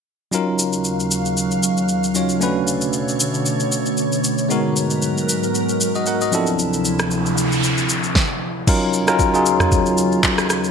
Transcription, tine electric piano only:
0.31 2.11 F#3 medium
0.31 2.11 C#4 medium
0.31 2.12 D#4 medium
0.31 2.12 F4 medium
0.31 2.13 A#4 medium
2.15 2.41 F#3 medium
2.15 2.40 C#4 medium
2.15 2.41 D#4 soft
2.15 2.42 F4 soft
2.15 2.42 C#5 medium
2.40 4.45 A3 medium
2.40 4.46 C#4 medium
2.40 4.46 D4 medium
2.40 4.47 F#4 medium
2.40 4.47 B4 medium
4.49 6.28 G#3 medium
4.49 6.29 B3 medium
4.49 6.29 D#4 medium
4.49 5.78 F#4 medium
4.49 5.79 A#4 medium
5.96 6.07 F#4 medium
5.96 6.06 D#5 medium
6.07 6.21 A#4 medium
6.07 6.20 F#5 medium
6.22 6.46 F#4 medium
6.22 6.46 D#5 medium
6.32 8.11 F3 medium
6.32 8.12 C4 medium
6.32 8.12 D4 medium
6.32 8.12 E4 medium
6.32 8.13 A4 medium
8.67 8.99 F#3 medium
8.67 8.99 C#4 medium
8.67 9.00 D#4 medium
8.67 9.00 F4 medium
8.67 9.00 A#4 medium
9.07 9.28 F#3 medium
9.07 9.28 C#4 medium
9.07 9.28 D#4 medium
9.07 9.29 F4 medium
9.07 9.29 A#4 medium
9.34 10.17 F#3 medium
9.34 10.17 C#4 medium
9.34 10.17 D#4 medium
9.34 10.17 F4 medium
9.34 10.18 G#4 medium

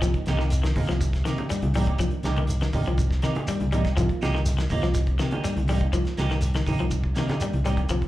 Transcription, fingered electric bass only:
0.02 0.13 C2 medium
0.27 0.72 C2 medium
0.76 0.88 D#2 medium
0.88 1.22 C2 medium
1.26 1.37 C3 medium
1.51 muted fingered electric bass stroke soft
1.62 1.96 C2 medium
1.99 2.11 C2 medium
2.23 2.69 C2 medium
2.74 2.85 D#2 medium
2.87 3.20 C2 medium
3.24 3.35 C3 medium
3.49 muted fingered electric bass stroke soft
3.61 3.94 C2 medium
3.97 4.08 C2 medium
4.22 4.67 C2 medium
4.71 4.82 D#2 medium
4.83 5.16 C2 medium
5.20 5.31 C3 medium
5.45 muted fingered electric bass stroke soft
5.56 5.90 C2 medium
5.93 6.04 C2 medium
6.18 6.63 C2 medium
6.67 6.78 D#2 medium
6.80 7.13 C2 medium
7.16 7.27 C3 medium
7.41 muted fingered electric bass stroke soft
7.54 7.87 C2 medium
7.89 8.01 C2 medium

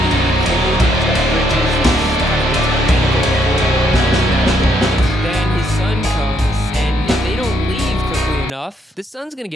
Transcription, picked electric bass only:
0.11 0.41 B0 medium
0.46 0.76 D#1 medium
0.81 1.11 D1 loud
1.16 1.46 D1 medium
1.51 1.81 D1 medium
1.85 2.15 D1 loud
2.21 2.51 D1 medium
2.56 2.86 D1 medium
2.89 3.19 B0 loud
3.26 3.55 B0 medium
3.60 3.90 B0 medium
3.94 4.24 B0 medium
4.30 4.60 B0 medium
4.64 4.94 B0 medium
4.98 5.25 G#1 medium
5.35 5.61 G#1 medium
5.68 5.95 G#1 medium
6.04 6.30 G#1 medium
6.39 6.65 G#1 medium
6.74 7.00 A#1 medium
7.09 7.35 B0 medium
7.44 7.70 B0 medium
7.79 8.06 B0 medium
8.14 8.40 B0 medium

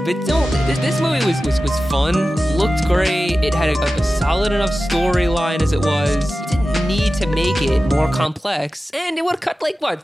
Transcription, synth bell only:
0.52 1.63 D#6 medium
1.68 1.89 C6 medium
1.90 2.12 D6 medium
2.14 3.02 D#6 loud
3.52 3.74 D6 medium
3.75 3.97 C6 medium
4.21 5.33 F6 medium
5.37 5.59 D6 medium
5.60 5.82 D#6 medium
5.83 7.40 D6 loud
7.45 7.66 B5 medium
7.91 8.26 D#6 medium

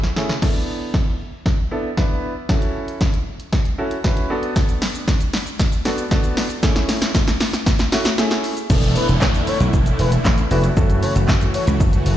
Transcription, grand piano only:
0.16 0.33 A3 medium
0.16 0.33 C#4 medium
0.16 0.34 E4 medium
0.16 0.34 G#4 medium
0.42 1.10 B3 medium
0.42 1.10 D4 medium
0.42 1.11 E4 medium
0.42 1.11 A4 medium
1.71 1.88 B3 medium
1.71 1.89 D4 medium
1.71 1.89 E4 medium
1.71 1.89 A4 medium
1.97 2.31 B3 medium
1.97 2.32 D4 medium
1.97 2.32 E4 medium
1.97 2.32 B4 medium
2.49 3.17 C#4 medium
2.49 3.17 E4 medium
2.49 3.18 F#4 medium
2.49 3.18 A4 medium
3.78 3.95 C#4 medium
3.78 3.96 E4 medium
3.78 3.96 F#4 medium
3.78 3.96 A4 medium
4.04 4.30 C#4 medium
4.04 4.30 E4 medium
4.04 4.29 F#4 medium
4.04 4.30 B4 medium
4.30 5.13 B3 medium
4.30 5.13 D4 medium
4.30 5.13 F#4 medium
4.30 5.13 A4 loud
5.85 6.02 B3 medium
5.85 6.02 D4 medium
5.85 6.02 F#4 medium
5.85 6.03 A4 medium
6.11 6.45 B3 medium
6.11 6.45 D4 medium
6.11 6.45 F#4 medium
6.11 6.45 A4 medium
6.63 7.31 A3 medium
6.63 7.31 C#4 medium
6.63 7.31 E4 medium
6.63 7.31 G#4 medium
7.92 8.09 A3 medium
7.92 8.09 C#4 medium
7.92 8.09 E4 medium
7.92 8.09 F#4 medium
8.18 8.52 A3 medium
8.18 8.52 C#4 medium
8.18 8.52 E4 medium
8.18 8.52 G#4 loud
8.18 8.66 E5 medium
8.70 9.38 A3 medium
8.70 9.38 B3 medium
8.70 9.38 D4 medium
8.70 9.38 E4 medium
8.70 9.38 A4 loud
10.51 10.68 A3 medium
10.51 10.68 B3 medium
10.51 10.68 D4 medium
10.51 10.68 E4 medium
10.51 10.68 F#4 medium
10.77 11.45 A3 medium
10.77 11.45 C#4 medium
10.77 11.45 E4 medium
10.77 11.45 F#4 medium
10.77 11.45 A4 loud

